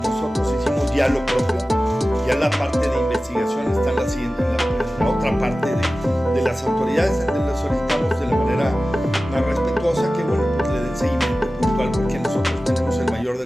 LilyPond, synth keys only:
\new Staff \with { instrumentName = "Synth keys" } { \clef bass \time 4/4 \key e \phrygian \tempo 4 = 145 r1 | r1 | r1 | <b, e g e' g'>1~ |
<b, e g e' g'>1 | <c e g d' g'>1 | <d f a f' a'>1 | <b, e g e' g'>1 | }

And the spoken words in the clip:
Nosotros hicimos ya lo propio, ya la parte de investigación está en la, en la, en la otra parte de, de las autoridades, donde le solicitamos de la manera más respetuosa que bueno pues le den seguimiento puntual porque nosotros tenemos el mayor de